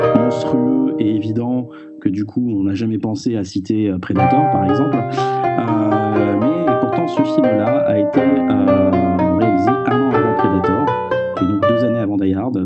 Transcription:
<<
  \new Staff \with { instrumentName = "Lute" } { \time 4/4 \key ees \major \tempo 4 = 60 ees'2. r4 | \key c \minor g'8 aes'16 f'16 g'16 f'16 ees'16 g'16 f'16 ees'16 g'16 f'16 ees'16 c'16 d'8 | c'8 d'16 f'16 ees'16 f'16 g'16 aes'16 a'16 g'16 a'16 b'16 c''16 e''16 d''8 | }
  \new Staff \with { instrumentName = "Lute" } { \clef bass \time 4/4 \key ees \major <ees g bes>1 | \key c \minor <c g c'>2 <aes, aes c'>2 | <f, aes>2 <fis, a d'>2 | }
>>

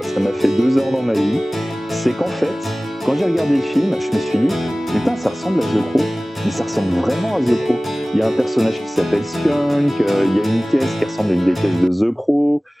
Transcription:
\new Staff \with { instrumentName = "Steel-string acoustic guitar" } { \time 4/4 \key a \major \tempo 4 = 161 <d a d' fis'>8 <a d' fis'>8 <d a d' fis'>8 <a d' fis'>8 <d a d' fis'>8 <a d' fis'>8 <d a d' fis'>8 <a d' fis'>8 | <a, e a cis' e'>8 <a cis' e'>8 <a, e a cis' e'>8 <a cis' e'>8 <e a cis' e'>8 <a cis' e'>8 <a, e a cis' e'>8 <a cis' e'>8 | <d a d' fis'>8 <a d' fis'>8 <d a d' fis'>8 <a d' fis'>8 <d a d' fis'>8 <a d' fis'>8 <d a d' fis'>8 <a d' fis'>8 | <e, b, e gis b e'>8 <e gis b e'>8 <e, b, e gis b e'>8 <e gis b e'>8 <e gis b e'>8 <e gis b e'>8 <e, b, e gis b e'>8 <e gis b e'>8 |
<a, e a cis' e'>8 <a cis' e'>8 <a, e a cis' e'>8 <a cis' e'>8 <e a cis' e'>8 <a cis' e'>8 <a, e a cis' e'>8 <a cis' e'>8 | <d a d' fis'>8 <a d' fis'>8 <d a d' fis'>8 <a d' fis'>8 <d a d' fis'>8 <a d' fis'>8 <d a d' fis'>8 <a d' fis'>8 | <e, b, e gis b e'>8 <e gis b e'>8 <e, b, e gis b e'>8 <e gis b e'>8 <e gis b e'>8 <e gis b e'>8 <e, b, e gis b e'>8 <e gis b e'>8 | <a, e a cis' e'>8 <a cis' e'>8 <a, e a cis' e'>8 <a cis' e'>8 <e a cis' e'>8 <a cis' e'>8 <a, e a cis' e'>8 <a cis' e'>8 | }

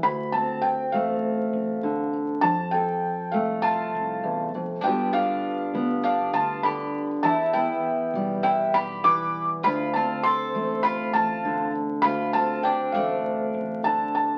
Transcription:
<<
  \new Staff \with { instrumentName = "Felt piano" } { \time 4/4 \key d \dorian \tempo 4 = 100 b''8 a''8 g''8 f''2 r8 | a''8 g''4 f''8 a''4. r8 | g''8 f''4. f''8 a''8 b''8. r16 | a''8 g''4. g''8 b''8 d'''8. r16 |
b''8 a''8 c'''4 b''8 a''4 r8 | b''8 a''8 g''8 f''4. a''8 a''8 | }
  \new Staff \with { instrumentName = "Mandolin" } { \time 4/4 \key d \dorian r1 | r2 f'4. r8 | d'8 d'4. d'8 f'8 g'8. r16 | e'8 e'4. e'8 g'8 b'8. r16 |
f'8 f'8 a'4 f'8 f'4 r8 | f'8 f'8 d'8 d'4. r4 | }
  \new Staff \with { instrumentName = "Steel-string acoustic guitar" } { \clef bass \time 4/4 \key d \dorian << { r8 c'4 a2~ a8 | r8 a'4 a2~ a8 | <d b f' g'>8 f'4 b2~ b8 | r8 b4 g2~ g8 |
r8 c'4 a2~ a8 | r8 c'4 a2~ a8 | } \\ { d,2. d4 | f,2. e,8 f,8 | g,2. d4 | e,2. e4 |
d,2. d4 | d,2. d4 | } >> }
  \new Staff \with { instrumentName = "Fretless electric bass" } { \clef bass \time 4/4 \key d \dorian d,4. a,,4 a,,4. | f,4. c,4 c,4. | g,4. d,4 d,4. | e,4. b,,4 b,,4. |
d,4. a,,4 a,,4. | d,4. a,,4 a,,4. | }
>>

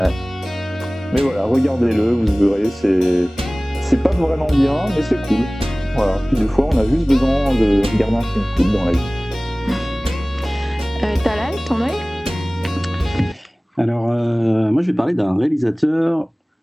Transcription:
<<
  \new Staff \with { instrumentName = "Grand piano" } { \time 12/8 \key ees \minor \tempo 4. = 54 <ges' bes' des'' f''>8 <ges' bes' des'' f''>8 <ges' bes' des'' f''>8 <ges' bes' des'' f''>8 <ges' bes' des'' f''>8 <ges' bes' des'' f''>8 <ges' bes' des'' f''>8 <ges' bes' des'' f''>8 <ges' bes' des'' f''>8 <ges' bes' des'' f''>8 <ges' bes' des'' f''>8 <ges' bes' des'' f''>8 | <ges' bes' des'' f''>8 <ges' bes' des'' f''>8 <ges' bes' des'' f''>8 <ges' bes' des'' f''>8 <ges' bes' des'' f''>8 <ges' bes' des'' f''>8 <ges' bes' des'' f''>8 <ges' bes' des'' f''>8 <ges' bes' des'' aes''>8 <ges' bes' des'' f''>8 <ges' bes' des'' f''>8 <ges' bes' des'' f''>8 | <ges' bes' des'' f''>8 <ges' bes' des'' f''>8 <ges' bes' des'' f''>8 <ges' bes' des'' f''>8 <ges' bes' des'' f''>8 <ges' bes' des'' f''>8 <ges' bes' des'' f''>8 <ges' bes' des'' f''>8 <ges' bes' des'' f''>8 <ges' bes' des'' f''>8 <ges' bes' des'' f''>8 <ges' bes' des'' f''>8 | }
  \new Staff \with { instrumentName = "Overdriven electric guitar" } { \time 12/8 \key ees \minor ges'8 ees'4 r2. aes'4. | ges'8 ees'8 des'8 ees'4 r4 des''8 aes'8 bes'8 des''8 des''8 | aes'8 bes'8 des''8 des''8 aes'8 bes'8 des''8 des''8 aes'8 bes'8 des''8 aes'8 | }
  \new Staff \with { instrumentName = "Tonewheel organ" } { \time 12/8 \key ees \minor <bes des' ges' f''>1. | <ges bes des' f''>1. | <f ges ces' d'>8 <ees f bes des'>1~ <ees f bes des'>4. | }
  \new Staff \with { instrumentName = "Clean electric guitar" } { \time 12/8 \key ees \minor r4. <ees ges des' f'>8 r2 r8 <ees ges des' f'>8 r4 | r4. <ees ges des' f'>8 r2 r8 <ees ges des' f'>8 r4 | r4. <ees ges des' f'>8 r2 r8 <ees ges des' f'>8 r4 | }
  \new Staff \with { instrumentName = "Upright bass" } { \clef bass \time 12/8 \key ees \minor ges,4. f,4. ees,4. des,4. | bes,,4. f,,4. ges,,4. aes,,4. | bes,,4. des,4. ees,4. f,4. | }
  \new DrumStaff \with { instrumentName = "Drums" } \drummode { \time 12/8 <bd cymr>8 cymr8 cymr8 <cymr sn>8 cymr8 cymr8 <bd cymr>8 cymr8 cymr8 <cymr sn>8 cymr8 <bd cymr>8 | <bd cymr>8 cymr8 cymr8 <cymr sn>8 cymr8 <cymr sn>8 <bd cymr>8 cymr8 cymr8 <cymr sn>8 cymr8 <bd cymr sn>8 | <bd cymr>8 cymr8 cymr8 <cymr sn>8 cymr8 <cymr sn>8 <bd cymr>8 cymr8 cymr8 <cymr sn>8 cymr8 <bd cymr>8 | }
>>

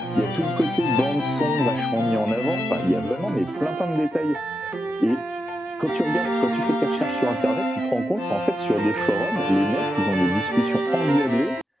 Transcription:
<<
  \new Staff \with { instrumentName = "Violin" } { \time 3/4 \key f \major \tempo 4 = 156 r16 f''16 d''8 f''8 g''8 a''8 g''8 | g''8 bes''8 a''8 g''8 f''8. e''16 | e''4 f''4 r4 | r4 a''4 a''4 |
r4 a''4 a''4 | bes''4 bes''4 bes''4 | a''4 a''4 g''8 r8 | a''8 a''8 a''8 a''8 a''8 a''8 |
a''8 a''8 a''8 a''8 a''8 a''8 | bes''8 bes''8 a''8 a''8 bes''8 bes''8 | }
  \new Staff \with { instrumentName = "Violin" } { \time 3/4 \key f \major f'8 g'8 f'8 g'8 f'8 g'8 | e'8 g'8 e'8 g'8 f'8 d'8 | f'8 a'8 f'8 a'8 e'8 g'8 | r4 f''4 f''4 |
r4 f''4 f''4 | f''4 f''4 f''4 | f''4 f''4 e''8 r8 | c''8 c''8 c''8 c''8 c''8 c''8 |
d''8 d''8 d''8 d''8 d''8 d''8 | d''8 d''8 f''8 f''8 e''8 e''8 | }
  \new Staff \with { instrumentName = "Cello" } { \time 3/4 \key f \major b,4 b,4 b,4 | c4 c4 d4 | c4 c4 c4 | f'4. bes'8 a'4 |
g'4 f'2 | g'8 a'8 g'8. f'16 g'8 g'8 | d'4 c'4. r8 | f'4. bes'8 a'4 |
f'4. bes'8 a'4 | g'4. bes'16 a'16 g'8. e'16 | }
  \new Staff \with { instrumentName = "Viola" } { \time 3/4 \key f \major f8 g8 f8 g8 f8 g8 | c'8 bes8 c'8 bes8 f8 a8 | c'8 a8 c'16 a8 c'8 d'8 e'16 | f4 r2 |
f4 r2 | bes2. | c'2~ c'8 r8 | f4 f4 f4 |
d4 d4 d4 | bes4 c'4 c'4 | }
>>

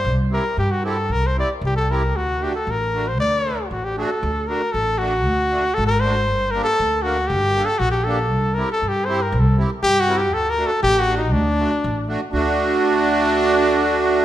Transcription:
<<
  \new Staff \with { instrumentName = "Cornet" } { \time 2/4 \tempo 4 = 118 c''8 bes'8 g'16 fis'16 a'8 | bes'16 c''16 d''16 r16 g'16 a'16 bes'8 | fis'8 g'16 a'16 bes'8. c''16 | d''4 fis'16 g'16 a'8~ |
a'8 bes'8 a'8 fis'8~ | fis'4 a'16 bes'16 c''8~ | c''8 bes'16 a'8. fis'8 | g'8. a'16 fis'16 g'16 a'8~ |
\tuplet 3/2 { a'8. bes'8 a'16~ a'16 g'8 c''8 bes'16~ } | \tuplet 3/2 { bes'16 a'8 r8. g'8 fis'8 g'8 } | \tuplet 3/2 { a'8 bes'8 a'8 g'8 fis'8 ees'8 } | d'4. r8 |
d'2~ | d'2 | }
  \new Staff \with { instrumentName = "Accordion" } { \time 2/4 r8 <c' e' g'>16 r8. <c' e' g'>16 r16 | r8 <c' e' g'>16 r8. <c' e' g'>16 r16 | r8 <a d' fis'>16 r8. <a d' fis'>16 r16 | r8 <a d' a'>16 r8. <a d' fis'>16 r16 |
r8 <a d' fis'>16 r8. <a d' fis'>16 r16 | r8 <a d' fis'>16 r8. <a d' fis'>16 r16 | r8 <bes d' g'>16 r8. <bes d' bes'>16 r16 | r8 <bes d' a'>16 r8. <bes d' g'>16 r16 |
r8 <c' e' g'>16 r8. <c' e' g'>16 r16 | r8 <c' e' g'>16 r8. <c' e' bes'>16 r16 | r8 <a d' fis'>16 r8. <a d' fis'>16 r16 | r8 <a d' fis'>16 r8. <a d' fis'>16 r16 |
<a d' fis'>2~ | <a d' fis'>2 | }
  \new Staff \with { instrumentName = "Upright bass" } { \clef bass \time 2/4 c,4 g,4 | c,4 c,4 | d,4 a,,4 | d,4 a,,4 |
d,4 a,,4 | d,4 gis,,4 | g,,4 d,4 | g,,4 bes,,4 |
c,4 g,4 | c,4 g,4 | d,4 a,,4 | d,4 a,,4 |
d,2~ | d,2 | }
>>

